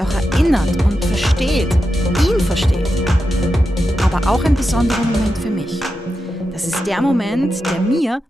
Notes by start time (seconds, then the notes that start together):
Already playing: F#3 C4 F4 A#4 D5
0.11 G1 G3, open hi-hat
0.22 G1, closed hi-hat
0.33 F3, kick, clap, closed hi-hat
0.45 G3, closed hi-hat
0.56 G1, open hi-hat
0.68 G1 F3, closed hi-hat
0.79 G3, kick, closed hi-hat
0.91 closed hi-hat
1.02 G1 F3, open hi-hat
1.14 G1 G3, open hi-hat
1.25 kick, clap, closed hi-hat
1.37 F3, closed hi-hat
1.48 G1 G3, open hi-hat
1.60 G1, closed hi-hat
1.71 F3, kick, closed hi-hat
1.82 G3, closed hi-hat
1.94 G1, open hi-hat
2.05 G1 F3, closed hi-hat
2.17 G3, kick, clap, closed hi-hat
2.28 closed hi-hat
2.39 G1 F3, open hi-hat
2.51 G1 G3, closed hi-hat
2.62 kick, closed hi-hat
2.74 F3, closed hi-hat
2.85 G1 G3, open hi-hat
2.97 G1, closed hi-hat
3.08 F3, kick, clap, closed hi-hat
3.20 G3, closed hi-hat
3.31 G1, open hi-hat
3.43 G1 F3, closed hi-hat
3.54 G3, kick, closed hi-hat
3.66 closed hi-hat
3.77 G1 F3, open hi-hat
3.89 G1 G3, closed hi-hat
4.00 kick, clap, closed hi-hat, mid tom
4.11 F3, closed hi-hat
4.23 G1 G3, open hi-hat
4.34 G1, closed hi-hat
4.46 F3, kick, closed hi-hat
4.57 G3, clap, closed hi-hat
4.68 G1 G3, open hi-hat, mid tom
4.80 G1 G3, open hi-hat
4.91 G3, clap, closed hi-hat
5.03 closed hi-hat, mid tom
5.14 G1 G3, open hi-hat
5.26 G1 G3, closed hi-hat
5.37 F#3
5.45 E4 B4
5.53 C#5
5.60 E3
5.72 F#3
5.83 A4, clap
5.95 E3
6.06 F#3
6.29 E3
6.40 F#3
6.63 E3
6.75 F#3, clap
6.97 E3
7.09 F#3
7.32 E3
7.43 F#3
7.66 E3, clap
7.78 F#3